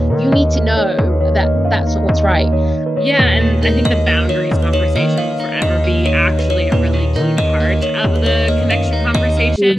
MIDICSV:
0, 0, Header, 1, 4, 480
1, 0, Start_track
1, 0, Tempo, 441176
1, 351, Time_signature, 4, 2, 24, 8
1, 10401, End_track
2, 0, Start_track
2, 0, Title_t, "Kalimba"
2, 0, Program_c, 0, 108
2, 112, Note_on_c, 0, 70, 71
2, 298, Note_off_c, 0, 70, 0
2, 353, Note_on_c, 0, 75, 115
2, 803, Note_off_c, 0, 75, 0
2, 833, Note_on_c, 0, 73, 80
2, 1170, Note_off_c, 0, 73, 0
2, 1194, Note_on_c, 0, 71, 73
2, 1286, Note_off_c, 0, 71, 0
2, 1311, Note_on_c, 0, 73, 82
2, 1498, Note_off_c, 0, 73, 0
2, 1551, Note_on_c, 0, 75, 80
2, 1738, Note_off_c, 0, 75, 0
2, 1793, Note_on_c, 0, 77, 83
2, 2244, Note_off_c, 0, 77, 0
2, 2271, Note_on_c, 0, 75, 107
2, 2723, Note_off_c, 0, 75, 0
2, 2748, Note_on_c, 0, 73, 70
2, 3088, Note_off_c, 0, 73, 0
2, 3114, Note_on_c, 0, 71, 79
2, 3207, Note_off_c, 0, 71, 0
2, 3232, Note_on_c, 0, 73, 87
2, 3419, Note_off_c, 0, 73, 0
2, 3472, Note_on_c, 0, 71, 75
2, 3923, Note_off_c, 0, 71, 0
2, 3949, Note_on_c, 0, 70, 83
2, 4136, Note_off_c, 0, 70, 0
2, 4191, Note_on_c, 0, 75, 111
2, 4643, Note_off_c, 0, 75, 0
2, 4670, Note_on_c, 0, 73, 79
2, 5009, Note_off_c, 0, 73, 0
2, 5031, Note_on_c, 0, 71, 68
2, 5125, Note_off_c, 0, 71, 0
2, 5152, Note_on_c, 0, 73, 84
2, 5338, Note_off_c, 0, 73, 0
2, 5392, Note_on_c, 0, 75, 81
2, 5579, Note_off_c, 0, 75, 0
2, 5631, Note_on_c, 0, 77, 87
2, 6082, Note_off_c, 0, 77, 0
2, 6113, Note_on_c, 0, 75, 114
2, 6563, Note_off_c, 0, 75, 0
2, 6590, Note_on_c, 0, 73, 80
2, 6929, Note_off_c, 0, 73, 0
2, 6950, Note_on_c, 0, 71, 78
2, 7044, Note_off_c, 0, 71, 0
2, 7073, Note_on_c, 0, 73, 90
2, 7259, Note_off_c, 0, 73, 0
2, 7312, Note_on_c, 0, 71, 79
2, 7763, Note_off_c, 0, 71, 0
2, 7792, Note_on_c, 0, 70, 74
2, 7978, Note_off_c, 0, 70, 0
2, 8032, Note_on_c, 0, 75, 112
2, 8483, Note_off_c, 0, 75, 0
2, 8512, Note_on_c, 0, 73, 78
2, 8850, Note_off_c, 0, 73, 0
2, 8874, Note_on_c, 0, 71, 68
2, 8967, Note_off_c, 0, 71, 0
2, 8990, Note_on_c, 0, 73, 82
2, 9177, Note_off_c, 0, 73, 0
2, 9230, Note_on_c, 0, 75, 77
2, 9418, Note_off_c, 0, 75, 0
2, 9472, Note_on_c, 0, 77, 81
2, 9923, Note_off_c, 0, 77, 0
2, 9950, Note_on_c, 0, 75, 109
2, 10401, Note_off_c, 0, 75, 0
2, 10401, End_track
3, 0, Start_track
3, 0, Title_t, "Clean electric guitar"
3, 0, Program_c, 1, 27
3, 0, Note_on_c, 1, 46, 81
3, 0, Note_on_c, 1, 51, 80
3, 111, Note_on_c, 1, 63, 83
3, 335, Note_off_c, 1, 51, 0
3, 348, Note_on_c, 1, 51, 94
3, 351, Note_off_c, 1, 63, 0
3, 352, Note_off_c, 1, 46, 0
3, 593, Note_on_c, 1, 58, 83
3, 822, Note_off_c, 1, 51, 0
3, 835, Note_on_c, 1, 51, 91
3, 1299, Note_off_c, 1, 51, 0
3, 1312, Note_on_c, 1, 51, 86
3, 1538, Note_off_c, 1, 58, 0
3, 1551, Note_on_c, 1, 58, 79
3, 1779, Note_off_c, 1, 51, 0
3, 1792, Note_on_c, 1, 51, 76
3, 2034, Note_on_c, 1, 63, 82
3, 2260, Note_off_c, 1, 51, 0
3, 2273, Note_on_c, 1, 51, 96
3, 2502, Note_off_c, 1, 58, 0
3, 2515, Note_on_c, 1, 58, 76
3, 2737, Note_off_c, 1, 51, 0
3, 2750, Note_on_c, 1, 51, 90
3, 3215, Note_off_c, 1, 51, 0
3, 3228, Note_on_c, 1, 51, 86
3, 3233, Note_off_c, 1, 63, 0
3, 3472, Note_on_c, 1, 46, 86
3, 3697, Note_off_c, 1, 51, 0
3, 3710, Note_on_c, 1, 51, 83
3, 3713, Note_off_c, 1, 58, 0
3, 3945, Note_on_c, 1, 63, 82
3, 4175, Note_off_c, 1, 51, 0
3, 4188, Note_off_c, 1, 63, 0
3, 4188, Note_on_c, 1, 51, 86
3, 4192, Note_off_c, 1, 46, 0
3, 4422, Note_on_c, 1, 58, 80
3, 4659, Note_off_c, 1, 51, 0
3, 4672, Note_on_c, 1, 51, 90
3, 5138, Note_off_c, 1, 51, 0
3, 5151, Note_on_c, 1, 51, 90
3, 5381, Note_off_c, 1, 58, 0
3, 5394, Note_on_c, 1, 58, 86
3, 5625, Note_off_c, 1, 51, 0
3, 5638, Note_on_c, 1, 51, 80
3, 5874, Note_on_c, 1, 63, 78
3, 6105, Note_off_c, 1, 51, 0
3, 6118, Note_on_c, 1, 51, 95
3, 6342, Note_off_c, 1, 58, 0
3, 6355, Note_on_c, 1, 58, 85
3, 6576, Note_off_c, 1, 51, 0
3, 6589, Note_on_c, 1, 51, 90
3, 7063, Note_off_c, 1, 51, 0
3, 7072, Note_off_c, 1, 63, 0
3, 7076, Note_on_c, 1, 51, 90
3, 7311, Note_on_c, 1, 46, 83
3, 7537, Note_off_c, 1, 51, 0
3, 7550, Note_on_c, 1, 51, 80
3, 7553, Note_off_c, 1, 58, 0
3, 7789, Note_on_c, 1, 63, 82
3, 8013, Note_off_c, 1, 51, 0
3, 8026, Note_on_c, 1, 51, 98
3, 8030, Note_off_c, 1, 63, 0
3, 8031, Note_off_c, 1, 46, 0
3, 8273, Note_on_c, 1, 58, 80
3, 8500, Note_off_c, 1, 51, 0
3, 8513, Note_on_c, 1, 51, 92
3, 8978, Note_off_c, 1, 51, 0
3, 8991, Note_on_c, 1, 51, 88
3, 9217, Note_off_c, 1, 58, 0
3, 9230, Note_on_c, 1, 58, 74
3, 9458, Note_off_c, 1, 51, 0
3, 9471, Note_on_c, 1, 51, 77
3, 9713, Note_on_c, 1, 63, 83
3, 9940, Note_off_c, 1, 51, 0
3, 9953, Note_on_c, 1, 51, 94
3, 10181, Note_off_c, 1, 58, 0
3, 10194, Note_on_c, 1, 58, 73
3, 10401, Note_off_c, 1, 51, 0
3, 10401, Note_off_c, 1, 58, 0
3, 10401, Note_off_c, 1, 63, 0
3, 10401, End_track
4, 0, Start_track
4, 0, Title_t, "808-style bass"
4, 0, Program_c, 2, 38
4, 0, Note_on_c, 2, 39, 108
4, 111, Note_on_c, 2, 51, 98
4, 127, Note_off_c, 2, 39, 0
4, 339, Note_off_c, 2, 51, 0
4, 352, Note_on_c, 2, 39, 118
4, 812, Note_off_c, 2, 39, 0
4, 1072, Note_on_c, 2, 39, 108
4, 1671, Note_on_c, 2, 42, 97
4, 1688, Note_off_c, 2, 39, 0
4, 1972, Note_on_c, 2, 39, 96
4, 1988, Note_off_c, 2, 42, 0
4, 2257, Note_off_c, 2, 39, 0
4, 2271, Note_on_c, 2, 39, 114
4, 2963, Note_off_c, 2, 39, 0
4, 3471, Note_on_c, 2, 39, 108
4, 4162, Note_off_c, 2, 39, 0
4, 4191, Note_on_c, 2, 39, 118
4, 4652, Note_off_c, 2, 39, 0
4, 4911, Note_on_c, 2, 39, 109
4, 5391, Note_on_c, 2, 51, 99
4, 5408, Note_off_c, 2, 39, 0
4, 5619, Note_off_c, 2, 51, 0
4, 6111, Note_on_c, 2, 39, 120
4, 7268, Note_off_c, 2, 39, 0
4, 7312, Note_on_c, 2, 39, 108
4, 7791, Note_on_c, 2, 51, 94
4, 7808, Note_off_c, 2, 39, 0
4, 8019, Note_off_c, 2, 51, 0
4, 8031, Note_on_c, 2, 39, 113
4, 8492, Note_off_c, 2, 39, 0
4, 8751, Note_on_c, 2, 39, 107
4, 9351, Note_on_c, 2, 42, 96
4, 9367, Note_off_c, 2, 39, 0
4, 9650, Note_on_c, 2, 39, 102
4, 9667, Note_off_c, 2, 42, 0
4, 9936, Note_off_c, 2, 39, 0
4, 9951, Note_on_c, 2, 39, 117
4, 10401, Note_off_c, 2, 39, 0
4, 10401, End_track
0, 0, End_of_file